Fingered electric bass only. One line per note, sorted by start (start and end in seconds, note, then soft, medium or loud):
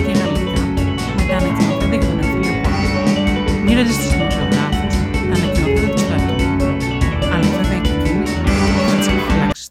0.25 0.45 F#3 medium
0.56 0.76 F#3 loud
0.77 0.87 F#2 medium
0.99 1.18 A#1 medium
1.19 1.28 A1 loud
1.29 1.50 A1 medium
1.50 1.69 A2 medium
1.80 1.91 E2 loud
1.91 2.11 G#1 medium
2.11 2.22 A2 medium
2.32 2.52 G#1 medium
2.53 2.63 G#1 medium
2.64 2.73 G1 medium
2.74 2.94 F#1 medium
3.15 3.35 G2 medium
3.48 3.67 G2 medium
3.68 3.78 G1 medium
3.88 4.18 C#2 medium
4.20 4.43 G1 medium
4.41 4.61 G2 medium
4.72 4.81 D2 medium
4.82 5.02 F#1 medium
5.03 5.13 G2 medium
5.24 5.44 F#1 medium
5.44 5.54 G1 medium
5.55 5.65 F#1 medium
5.66 5.85 E1 medium
6.07 6.27 F#2 medium
6.39 6.58 F#2 medium
6.59 6.69 F#1 medium
6.81 7.00 B1 medium
7.01 7.11 E1 medium
7.12 7.34 E1 medium
7.33 7.52 E2 medium
7.64 7.73 B1 medium
7.74 7.93 D2 medium
7.94 8.04 E2 medium
8.15 8.34 D2 medium
8.35 8.45 E2 medium
8.47 8.56 G2 medium
8.56 8.76 F#2 medium
8.98 9.18 G3 medium
9.30 9.49 G3 medium